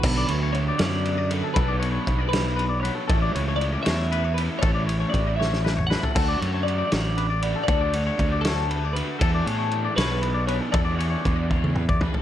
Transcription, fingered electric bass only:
X:1
M:6/8
L:1/8
Q:3/8=78
K:Bdor
V:1 name="Fingered electric bass" clef=bass
B,,, D,,2 F,,3 | B,,,2 B,,,4 | A,,, C,,2 E,,3 | A,,,2 A,,,4 |
D,, F,,2 A,,,3 | D,,2 D,,4 | E,, A,,2 B,,,3 | E,,2 E,,4 |]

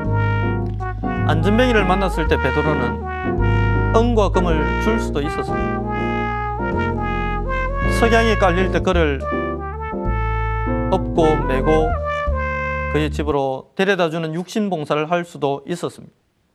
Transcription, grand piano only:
X:1
M:3/4
L:1/8
Q:"Swing" 1/4=162
K:G#dor
V:1 name="Grand piano"
[_E,_A,_D_E]2 [C,F,B,^E] z2 [C,F,B,e]- | [C,F,B,e]2 z [D,G,CF] z2 | z2 [D,G,CF] z2 [C,F,B,E]- | [C,F,B,E]2 [D,G,CF] z2 [E,A,DG]- |
[E,A,DG]2 [E,A,DG] z2 [E,G,A,D]- | [E,G,A,D]2 [E,A,DG] z2 [=G,^B,EA] | [E,A,DG]4- [E,A,DG] z | [=G,^B,E=A] z3 [G,B,EA] z |
[K:Ddor] z2 [F,B,EG] z2 [G,CFA] | z3 [B,,EAc]3 | [F,B,EG] z [A,DGB] z3 | z6 |]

